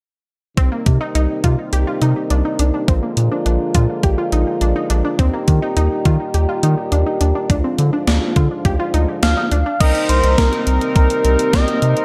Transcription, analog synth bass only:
0.57 0.69 C2 medium
0.86 0.98 C3 medium
1.15 1.27 C2 loud
1.44 1.56 C3 loud
1.73 1.85 C2 loud
2.02 2.14 C3 loud
2.31 2.43 C2 loud
2.59 2.71 C2 medium
2.88 3.00 A#1 loud
3.17 3.29 A#2 medium
3.46 3.58 A#1 loud
3.75 3.87 A#2 loud
4.03 4.16 A#1 medium
4.32 4.44 A#1 loud
4.61 4.73 A#1 loud
4.90 5.02 A#1 loud
5.19 5.31 D#2 loud
5.48 5.60 D#3 medium
5.77 5.89 D#2 loud
6.06 6.18 D#3 loud
6.34 6.46 D#2 loud
6.63 6.75 D#3 medium
6.92 7.04 D#2 loud
7.21 7.33 D#2 medium
7.50 7.62 D2 loud
7.79 7.91 D3 loud
8.07 8.19 D2 medium
8.36 8.48 D3 loud
8.65 8.77 D2 loud
8.94 9.06 D2 medium
9.23 9.35 D2 loud
9.52 9.64 D2 medium
9.80 9.93 C2 loud
10.09 10.21 C2 medium
10.24 10.36 C2 medium
10.38 10.50 C2 loud
10.67 10.79 C2 loud
10.96 11.08 C2 loud
11.25 11.37 C2 loud
11.53 11.66 C2 loud
11.82 11.94 C3 loud

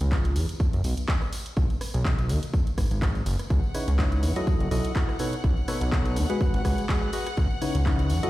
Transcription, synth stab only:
3.75 3.90 C#3 medium
3.75 3.90 D#4 medium
3.75 3.90 E4 medium
3.75 3.90 B4 medium
3.75 3.90 C#5 medium
3.99 4.33 C#3 medium
3.99 4.33 D#4 medium
3.99 4.33 E4 medium
3.99 4.33 B4 medium
3.99 4.33 C#5 medium
4.36 4.69 F#3 loud
4.36 4.69 E4 medium
4.36 4.69 F#4 medium
4.36 4.69 A4 medium
4.36 4.69 D#5 loud
4.71 4.92 F#3 medium
4.71 4.92 E4 medium
4.71 4.92 F#4 medium
4.71 4.92 A4 medium
4.71 4.92 D#5 loud
4.95 5.17 E4 medium
4.95 5.17 F#4 medium
4.95 5.17 A4 medium
4.95 5.17 D#5 medium
5.20 5.35 B2 medium
5.20 5.35 D#4 medium
5.20 5.35 A4 medium
5.20 5.35 B4 medium
5.20 5.35 C#5 medium
5.68 5.83 B2 medium
5.68 5.83 D#4 medium
5.68 5.83 A4 medium
5.68 5.83 B4 medium
5.68 5.83 C#5 medium
5.92 6.27 B2 medium
5.92 6.27 D#4 medium
5.92 6.27 A4 medium
5.92 6.27 B4 medium
5.92 6.27 C#5 medium
6.30 6.62 G#3 loud
6.30 6.62 F#4 medium
6.30 6.62 G#4 medium
6.30 6.62 B4 medium
6.30 6.62 F#5 loud
6.65 6.86 G#3 loud
6.65 6.86 F#4 medium
6.65 6.86 G#4 medium
6.65 6.86 B4 medium
6.65 6.86 F#5 loud
6.89 7.11 G#3 medium
6.89 7.11 F#4 medium
6.89 7.11 G#4 medium
6.89 7.11 B4 medium
6.89 7.11 F#5 medium
7.13 7.29 F#4 medium
7.13 7.29 G#4 medium
7.13 7.29 B4 medium
7.13 7.29 D#5 medium
7.62 7.77 C#3 medium
7.62 7.77 D#4 medium
7.62 7.77 E4 medium
7.62 7.77 B4 medium
7.62 7.77 C#5 medium
7.86 8.20 C#3 medium
7.86 8.20 D#4 medium
7.86 8.20 E4 medium
7.86 8.20 B4 medium
7.86 8.20 C#5 medium
8.23 8.29 F#3 loud
8.23 8.29 E4 medium
8.23 8.29 F#4 medium
8.23 8.29 A4 loud
8.23 8.29 D#5 loud

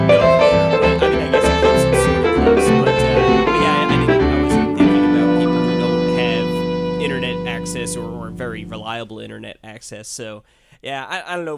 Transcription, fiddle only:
0.10 0.22 B4 medium
0.20 0.39 C5 loud
0.40 0.69 A4 loud
0.70 0.76 A4 medium
0.83 1.03 A4 medium
1.03 1.13 G4 medium
1.33 1.43 A4 medium
1.43 1.62 A4 loud
1.63 1.91 A4 medium
1.93 2.22 G4 medium
2.25 2.35 E4 medium
2.47 2.55 F#4 medium
2.56 2.84 F#4 medium
2.86 3.14 A4 medium
3.16 3.45 F#4 loud
3.46 4.04 F4 medium
4.09 4.21 E4 medium
4.20 4.70 D4 medium
4.81 8.02 B4 medium

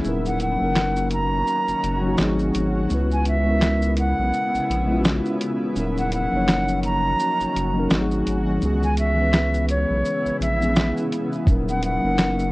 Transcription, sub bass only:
0.05 0.57 D#1 loud
0.61 1.44 F#1 medium
1.68 1.74 F#1 soft
1.84 2.16 F#1 medium
2.20 2.52 G#1 medium
2.55 2.87 G#1 medium
2.91 4.14 C#2 loud
4.19 4.32 B1 medium
4.54 4.60 A#1 soft
4.70 5.22 A#1 medium
5.76 6.28 D#1 loud
6.33 7.15 F#1 medium
7.40 7.46 F#1 medium
7.56 7.88 F#1 medium
7.91 8.23 G#1 loud
8.27 8.59 G#1 loud
8.62 9.86 C#2 loud
9.90 10.04 B1 medium
10.25 10.31 A#1 soft
10.41 10.93 A#1 medium
11.47 12.00 D#1 loud
12.04 12.51 F#1 medium

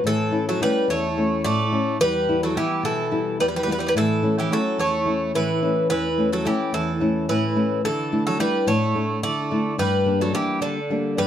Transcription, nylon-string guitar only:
0.04 0.59 A2 medium
0.31 0.59 A3 soft
0.31 0.60 C#4 soft
0.31 0.60 E4 medium
0.60 1.05 A3 soft
0.60 1.05 C#4 soft
0.60 1.05 E4 medium
0.88 1.43 E2 medium
1.17 1.61 A3 soft
1.17 1.62 C#4 soft
1.17 1.62 E4 medium
1.45 1.99 A2 medium
1.72 1.94 A3 soft
1.72 1.95 C#4 soft
1.72 1.95 E4 medium
2.00 2.54 E2 medium
2.28 2.55 G3 soft
2.28 2.55 B3 soft
2.28 2.56 E4 medium
2.56 3.01 G3 medium
2.56 3.01 B3 soft
2.56 3.01 E4 medium
2.83 3.38 B2 medium
3.11 3.56 G3 soft
3.11 3.56 B3 soft
3.11 3.56 E4 medium
3.40 3.94 E2 medium
3.66 3.89 G3 soft
3.66 3.89 B3 soft
3.66 3.90 E4 medium
3.94 4.49 A2 medium
4.22 4.49 A3 soft
4.22 4.50 C#4 soft
4.22 4.50 E4 medium
4.50 4.95 A3 soft
4.50 4.95 C#4 soft
4.50 4.96 E4 medium
4.78 5.32 E2 medium
5.06 5.50 A3 soft
5.06 5.51 C#4 soft
5.06 5.51 E4 medium
5.34 5.88 A2 medium
5.62 6.07 A3 soft
5.62 6.07 C#4 soft
5.62 6.07 E4 medium
5.91 6.44 E2 medium
6.18 6.44 A3 soft
6.18 6.44 C#4 soft
6.18 6.45 E4 medium
6.45 6.90 A3 medium
6.45 6.90 C#4 soft
6.45 6.90 E4 medium
6.72 7.27 E2 medium
7.00 7.45 A3 soft
7.00 7.45 C#4 soft
7.00 7.46 E4 medium
7.29 7.83 A2 medium
7.56 7.78 A3 medium
7.56 7.79 C#4 soft
7.56 7.79 E4 medium
7.85 8.38 D3 medium
8.12 8.38 A3 soft
8.12 8.38 D4 soft
8.12 8.39 E4 medium
8.39 8.84 A3 medium
8.39 8.84 D4 soft
8.39 8.84 E4 medium
8.67 9.21 A2 medium
8.95 9.39 A3 medium
8.95 9.39 D4 soft
8.95 9.40 E4 medium
9.23 9.77 D3 medium
9.51 9.73 A3 medium
9.51 9.73 D4 soft
9.51 9.73 E4 medium
9.78 10.32 G2 medium
10.06 10.32 G3 medium
10.06 10.32 A#3 soft
10.06 10.33 D4 medium
10.33 10.78 G3 medium
10.33 10.78 A#3 soft
10.33 10.78 D4 medium
10.61 11.15 D3 medium
10.90 11.27 G3 soft
10.90 11.27 A#3 soft
10.90 11.27 D4 medium
11.17 11.27 G2 medium

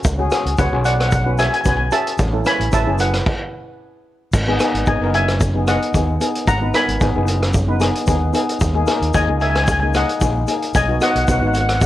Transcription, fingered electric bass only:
0.05 0.26 C#2 loud
0.45 0.55 C#2 medium
0.58 0.69 C#2 medium
0.72 1.45 B1 loud
1.66 1.86 B1 medium
2.19 2.40 A1 loud
2.60 2.70 A1 medium
2.73 2.84 A1 loud
2.87 3.18 F#1 loud
4.33 4.54 G#1 loud
4.74 4.84 G#1 medium
4.87 4.98 G#1 loud
5.01 5.73 F#1 loud
5.94 6.15 D#2 medium
6.47 6.68 G#1 loud
6.88 6.98 G#1 medium
7.01 7.12 G#1 loud
7.15 7.87 F#1 loud
8.08 8.28 D#2 medium
8.61 8.82 D#2 loud
9.01 9.11 D#2 medium
9.14 9.25 D#2 loud
9.28 10.01 C#2 loud
10.21 10.42 A#1 medium
10.75 10.95 B1 loud
11.15 11.25 B1 medium
11.28 11.39 B1 loud
11.42 11.85 G#1 loud

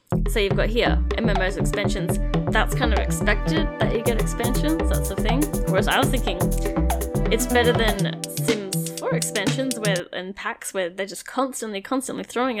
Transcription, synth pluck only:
0.12 0.16 E3 loud
0.50 0.55 D3 medium
0.86 0.92 E3 medium
1.24 1.27 E3 loud
1.60 1.65 D3 medium
1.98 2.03 E3 medium
2.34 2.37 E3 loud
2.72 2.76 D3 medium
3.08 3.13 E3 medium
3.46 3.48 E3 loud
3.81 3.87 D3 medium
4.20 4.24 E3 medium
4.55 4.58 E3 medium
4.93 4.98 D3 medium
5.29 5.34 E3 medium
5.67 5.70 E3 loud
6.02 6.08 D3 medium
6.41 6.45 E3 medium
6.76 6.80 E3 loud
7.15 7.19 D3 medium
7.26 7.31 F#3 medium
7.39 7.42 B3 medium
7.50 7.56 B3 medium
7.64 7.70 E3 medium
7.88 7.93 G3 medium
7.99 8.03 E3 loud
8.37 8.42 D3 medium
8.73 8.79 E3 medium
9.11 9.14 E3 loud
9.47 9.52 D3 medium
9.85 9.89 E3 medium

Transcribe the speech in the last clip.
so you've got here MMOs expansions. That's kind of expected that you get expansions. That's the thing. Whereas I was thinking it's better than Sims 4 expansions where and packs where they're just constantly, constantly throwing